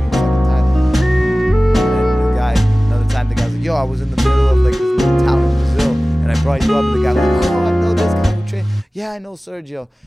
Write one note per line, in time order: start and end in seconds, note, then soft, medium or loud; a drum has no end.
0.00 0.14 G#3 medium
0.00 0.12 A#3 medium
0.00 0.13 C4 medium
0.00 0.13 D#4 medium
0.00 0.14 G4 medium
0.00 0.14 G#4 medium
0.12 0.91 C2 medium
0.12 0.61 F#3 medium
0.12 0.61 A#3 medium
0.12 0.61 C4 medium
0.12 0.62 D#4 medium
0.12 0.62 F#4 medium
0.12 brush sweep soft
0.12 snare soft
0.74 1.03 D#4 medium
0.94 1.20 C2 medium
0.94 snare medium
0.94 hi-hat pedal medium
1.02 1.54 F#4 medium
1.20 1.47 A#1 medium
1.48 1.73 F#1 medium
1.53 2.31 A4 medium
1.74 2.54 B1 medium
1.74 2.23 A3 medium
1.74 2.23 B3 medium
1.74 2.23 C#4 medium
1.74 2.24 D#4 medium
1.74 2.24 F#4 medium
1.74 brush sweep soft
1.74 snare soft
2.55 3.34 G#1 medium
2.55 snare medium
2.55 hi-hat pedal medium
3.10 snare soft
3.37 4.15 A#1 medium
3.37 brush sweep soft
3.37 snare soft
4.18 4.68 C2 medium
4.18 snare medium
4.18 hi-hat pedal medium
4.25 4.53 G#4 medium
4.51 4.75 F#4 medium
4.72 muted upright bass stroke soft
4.72 snare soft
4.79 5.06 F#4 medium
4.98 5.77 C#2 medium
4.98 6.23 A#3 medium
4.98 6.23 C4 medium
4.98 6.23 C#4 medium
4.98 6.24 F4 medium
4.98 6.24 G#4 medium
4.98 brush sweep soft
4.98 snare soft
5.05 5.56 F4 medium
5.79 6.58 D#2 medium
5.79 snare medium
5.79 hi-hat pedal medium
6.34 snare soft
6.60 7.39 D2 medium
6.60 brush sweep soft
6.60 snare soft
6.69 6.96 G#4 medium
6.95 7.18 F#4 medium
7.15 7.40 G#3 medium
7.15 7.39 C4 medium
7.15 7.40 D4 medium
7.15 7.40 F4 medium
7.15 7.41 G#4 medium
7.22 7.51 F#4 medium
7.42 8.21 F2 medium
7.42 snare medium
7.42 hi-hat pedal medium
7.50 8.01 F4 medium
7.97 8.21 G#3 medium
7.97 8.22 B3 medium
7.97 8.22 D#4 medium
7.97 8.22 F4 medium
7.97 8.22 C#5 medium
7.97 snare soft
8.24 8.83 G#2 medium
8.24 brush sweep medium
8.24 snare soft